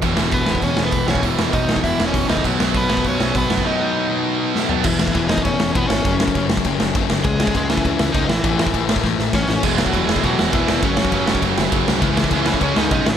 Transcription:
<<
  \new Staff \with { instrumentName = "Overdriven electric guitar" } { \time 4/4 \key e \major \tempo 4 = 200 r4 <b b'>4 <cis' cis''>8. <b b'>8. <cis' cis''>8 | r4 <dis' dis''>4 <e' e''>8. <cis' cis''>8. <dis' dis''>8 | r4 <b b'>4 <cis' cis''>4 <b b'>4 | <dis' dis''>2. r4 |
<e e'>4 <e e'>8 <dis' dis''>8 <cis' cis''>4 <b b'>8 <cis' cis''>8~ | <cis' cis''>4. r2 r8 | <gis gis'>4 <gis gis'>8 <e e'>4. <dis' dis''>8 <e e'>8~ | <e e'>4. r4. <cis' cis''>4 |
<gis gis'>8 <fis fis'>4 <gis gis'>8 <fis fis'>4 <e e'>4 | <cis' cis''>4 <cis' cis''>4 r2 | <e e'>4 <e e'>4 <cis' cis''>8 <dis' dis''>8 <dis' dis''>8 <e e'>8 | }
  \new Staff \with { instrumentName = "Distorted electric guitar" } { \clef bass \time 4/4 \key e \major <e, b, e>4. <e, b, e>2~ <e, b, e>8 | <e, b, e>4. <e, b, e>2~ <e, b, e>8 | <b, fis b>4. <b, fis b>2~ <b, fis b>8 | <b, fis b>4. <b, fis b>2~ <b, fis b>8 |
<e, b, e>4 <e, b, e>4 <e, b, e>4 <e, b, e>4 | <fis, cis fis>4 <fis, cis fis>4 <fis, cis fis>4 <fis, cis fis>4 | <cis gis cis'>4 <cis gis cis'>4 <cis gis cis'>4 <cis gis cis'>8 r8 | <a, e a>4 <a, e a>4 <a, e a>4 <a, e a>4 |
<e, b, e>4 <e, b, e>4 <e, b, e>4 <e, b, e>4 | <fis, cis fis>4 <fis, cis fis>4 <fis, cis fis>4 <fis, cis fis>4 | <cis gis cis'>4 <cis gis cis'>4 <cis gis cis'>4 <cis gis cis'>8 r8 | }
  \new Staff \with { instrumentName = "Distorted electric guitar" } { \clef bass \time 4/4 \key e \major <e, b, e>2.~ <e, b, e>8 <e, b, e>8 | <e, b, e>2.~ <e, b, e>8 <e, b, e>8 | <b, fis b>2.~ <b, fis b>8 <b, fis b>8 | <b, fis b>2.~ <b, fis b>8 <b, fis b>8 |
r1 | r1 | r1 | r1 |
<e, b, e>4 <e, b, e>4 <e, b, e>4 <e, b, e>4 | <fis, cis fis>4 <fis, cis fis>4 <fis, cis fis>4 <fis, cis fis>4 | <cis gis cis'>4 <cis gis cis'>4 <cis gis cis'>4 <cis gis cis'>8 r8 | }
  \new Staff \with { instrumentName = "Picked electric bass" } { \clef bass \time 4/4 \key e \major e,,8 e,,8 e,,8 e,,8 e,,8 e,,8 e,,8 b,,8 | e,,8 e,,8 e,,8 b,,8 e,,8 e,,8 e,,8 cis,8 | b,,8 b,,8 b,,8 b,,8 b,,8 b,,8 b,,8 fis,8 | r1 |
e,,4 e,,4 e,,8 e,,8 e,,8 gis,,8 | fis,,4 fis,,4 fis,,8 fis,,8 fis,,8 fis,,8 | cis,4 cis,4 cis,8 cis,8 cis,8 a,,8 | a,,4 a,,4 a,,8 a,,8 a,,8 a,,8 |
e,,4 e,,4 e,,8 e,,8 e,,8 f,,8 | fis,,4 fis,,4 fis,,8 fis,,8 fis,,8 c,8 | cis,4 cis,4 cis,8 cis,8 b,,8 a,,8 | }
  \new DrumStaff \with { instrumentName = "Drums" } \drummode { \time 4/4 <cymc bd>8 sn8 <hho bd>8 sn16 bd16 <hho bd>8 sn8 <hho bd>8 sn16 bd16 | <hho bd>8 sn8 <hho bd>8 sn16 bd16 <hho bd>8 sn8 <hho bd>8 sn16 bd16 | <cymc bd>8 sn8 <hho bd>8 sn16 bd16 <hho bd>8 sn8 <hho bd>8 sn16 bd16 | r4 r4 r4 sn8 tomfh8 |
<cymc bd>8 sn16 bd16 <cymc bd>8 sn16 bd16 <cymc bd>8 sn8 <cymc bd>8 sn8 | <cymc bd>8 sn16 bd16 <cymc bd>8 sn16 bd16 <cymc bd>8 sn8 <cymc bd>8 sn8 | <cymc bd>8 sn16 bd16 <cymc bd>8 sn16 bd16 <cymc bd>8 sn8 <cymc bd>8 sn8 | <cymc bd>8 sn16 bd16 <cymc bd>8 sn16 bd16 <bd sn>8 sn8 <bd sn>8 sn8 |
<cymc bd>8 sn16 bd16 <cymc bd>8 sn16 bd16 <cymc bd>8 sn8 <cymc bd>8 sn8 | <cymc bd>8 sn16 bd16 <cymc bd>8 sn16 bd16 <cymc bd>8 sn8 <cymc bd>8 sn8 | <cymc bd>8 sn16 bd16 <cymc bd>8 sn16 bd16 <cymc bd>8 sn8 <cymc bd>8 sn8 | }
>>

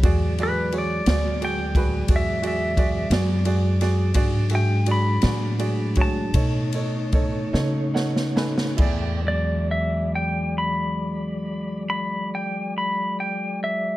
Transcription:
<<
  \new Staff \with { instrumentName = "Electric slide guitar" } { \time 12/8 \key e \mixolydian \tempo 4. = 53 r8 b'8 d''4 g''4 e''8 e''4 r4. | r8 g''8 b''4. a''2 r4. | r8 d''8 e''8 g''8 b''4. b''8 g''8 b''8 g''8 e''8 | }
  \new Staff \with { instrumentName = "Grand piano" } { \time 12/8 \key e \mixolydian <fis' gis' d''>8 <fis' gis' d''>8 <fis' gis' cis''>8 <fis' gis' d''>8 <fis' gis' d''>8 <fis' gis' b'>8 <fis' gis' d''>8 <fis' gis' d''>8 <fis' gis' d''>8 <fis' gis' d''>8 <fis' gis' d''>8 <fis' gis' d''>8 | <fis' gis' d''>8 <fis' gis' e''>8 <fis' gis' d''>8 <fis' gis' d''>8 <fis' gis' d''>8 <fis' gis' cis''>8 <dis' a' cis''>8 <dis' a' cis''>8 <dis' a' cis''>8 <dis' a' cis''>8 <dis' a' cis'' fis''>8 <dis' a' b' gis''>8 | <e' gis' d''>1. | }
  \new Staff \with { instrumentName = "Tonewheel organ" } { \time 12/8 \key e \mixolydian <fis gis d''>1. | <fis gis d'>2. <a dis' cis''>2. | <a d'' g''>8 <fis gis d''>1~ <fis gis d''>4. | }
  \new Staff \with { instrumentName = "Upright bass" } { \clef bass \time 12/8 \key e \mixolydian e,4. d,4. e,4. fis,4. | gis,4. a,4. b,4. cis4. | e,1. | }
  \new DrumStaff \with { instrumentName = "Drums" } \drummode { \time 12/8 <bd cymr>8 cymr8 cymr8 <cymr sn>8 cymr8 <bd cymr>8 <bd cymr>8 cymr8 <bd cymr>8 <cymr sn>8 cymr8 <cymr sn>8 | <bd cymr>8 cymr8 cymr8 <cymr sn>8 cymr8 <bd cymr>8 <bd cymr>8 cymr8 <bd cymr>8 sn8 sn16 sn16 sn16 sn16 | <cymc bd>4. r4. r4. r4. | }
>>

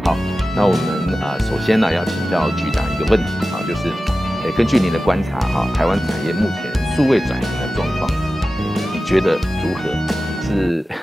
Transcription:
<<
  \new Staff \with { instrumentName = "Lead electric guitar" } { \time 4/4 \key fis \minor \tempo 4 = 90 cis''8 e''4 fis''2 e''8 | e''8 fis''8 e''8 d''2 r8 | dis''8 fis''4 fis''8 gis''4 fis''8 dis''8~ | dis''8 cis''8 dis''4 gis''8 fis''4 r8 | }
  \new Staff \with { instrumentName = "Clean electric guitar" } { \time 4/4 \key fis \minor <fis, cis fis a cis'>8 <cis fis a cis'>8 <fis, cis fis a cis'>16 <fis a cis'>8 <fis a cis'>8 <fis a cis'>16 <cis fis a cis'>8 <fis, cis fis a cis'>16 <fis a cis'>16 <cis fis a cis'>8 | <d fis a d'>8 <d fis a d'>8 <d fis a d'>16 <fis a d'>8 <fis a d'>8 <fis a d'>16 <d fis a d'>8 <d fis a d'>16 <fis a d'>16 <fis a d'>8 | <b, fis b dis'>8 <b, fis b dis'>8 <b, fis b dis'>16 <fis b dis'>8 <fis b dis'>8 <fis b dis'>16 <b, fis b dis'>8 <b, fis b dis'>16 <fis b dis'>16 <b, fis b dis'>8 | <dis fis ais dis'>8 <dis fis ais dis'>8 <dis fis ais dis'>16 <fis ais dis'>8 <fis ais dis'>8 <fis ais dis'>16 <dis fis ais dis'>8 <dis fis ais dis'>16 <fis ais dis'>16 <dis fis ais dis'>8 | }
  \new Staff \with { instrumentName = "Fingered electric bass" } { \clef bass \time 4/4 \key fis \minor fis,8 r16 b,8 r16 cis,16 r16 a,8 r16 fis,8. e,8 | d,8 r16 fis,8 r16 a,,16 r16 fis,8 r16 d,8. cis,8 | b,,8 r16 dis,8 r16 fis,16 r16 dis,8 r16 b,,8. gis,,8 | dis,8 r16 gis,8 r16 ais,,16 r16 fis,8 r16 dis,8. bis,,8 | }
  \new DrumStaff \with { instrumentName = "Drums" } \drummode { \time 4/4 <hho bd>8 bd8 <hho sn>4 <hho bd>4 <hho sn>4 | <hho bd>8 bd16 sn16 <hho sn>4 <hho bd>4 <hho sn>4 | <hho bd>8 bd16 sn16 <hho sn>4 <hho bd>4 <hho sn>4 | <hho bd>8 bd8 <hho sn>4 <hho bd>4 <hho sn>4 | }
>>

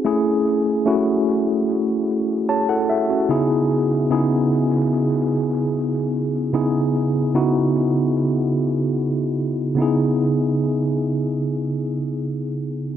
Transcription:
\new Staff \with { instrumentName = "Tine electric piano" } { \time 4/4 \key cis \minor \tempo 4 = 74 << { r2. <gis' cis'' a''>16 <e' a' fis''>16 e''16 <cis' fis'>16~ | <cis' fis'>16 r2. r8. | r1 | r1 | } \\ { <a cis' e' gis'>8 r8 <a cis' e' fis'>4~ <a cis' e' fis'>16 r4. r16 | <cis b dis' e' gis'>8 r8 <cis b dis' e' gis'>4~ <cis b dis' e' gis'>16 r4. r16 | <cis b dis' e' gis'>8 r8 <cis b dis' e' fis'>4~ <cis b dis' e' fis'>16 r4. r16 | <cis b dis' e' gis'>1 | } >> }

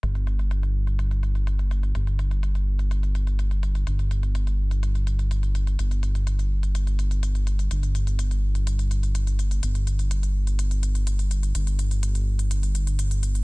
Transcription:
<<
  \new Staff \with { instrumentName = "Detuned saw bass" } { \clef bass \time 4/4 \key c \lydian \tempo 4 = 125 g,,1 | g,,1 | g,,1 | g,,1 |
g,,1 | g,,1 | g,,1 | }
  \new DrumStaff \with { instrumentName = "Drums" } \drummode { \time 4/4 hh16 hh16 hh16 hh16 hh16 hh8 hh16 hh16 hh16 hh16 hh16 hh16 hh16 hh16 hh16 | hh16 hh16 hh16 hh16 hh16 hh8 hh16 hh16 hh16 hh16 hh16 hh16 hh16 hh16 hh16 | hh16 hh16 hh16 hh16 hh16 hh8 hh16 hh16 hh16 hh16 hh16 hh16 hh16 hh16 hh16 | hh16 hh16 hh16 hh16 hh16 hh8 hh16 hh16 hh16 hh16 hh16 hh16 hh16 hh16 hh16 |
hh16 hh16 hh16 hh16 hh16 hh8 hh16 hh16 hh16 hh16 hh16 hh16 hh16 hh16 hh16 | hh16 hh16 hh16 hh16 hh16 hh8 hh16 hh16 hh16 hh16 hh16 hh16 hh16 hh16 hh16 | hh16 hh16 hh16 hh16 hh16 hh8 hh16 hh16 hh16 hh16 hh16 hh16 hh16 hh16 hh16 | }
>>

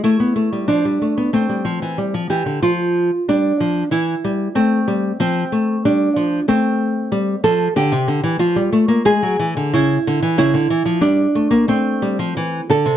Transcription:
\new Staff \with { instrumentName = "Nylon-string guitar" } { \clef bass \time 4/4 \key f \lydian \tempo 4 = 92 << { e'4 d'4 c'4. g'8 | f'4 d'4 e'4 c'4 | c'4 d'4 c'4. a'8 | \key d \minor g'4 f'4 gis'4 e'4 |
e'4 d'4 c'4. a'8 | } \\ { a16 b16 a16 g16 f16 g16 a16 b16 a16 g16 f16 e16 g16 f16 e16 d16 | f4 g8 f8 e8 g8 a8 g8 | f8 a8 g8 f8 a4 g8 f8 | d16 c16 d16 e16 f16 g16 a16 bes16 gis16 fis16 e16 d16 cis8 d16 e16 |
cis16 d16 e16 f16 g8 a16 bes16 a8 g16 f16 e8 d16 c16 | } >> }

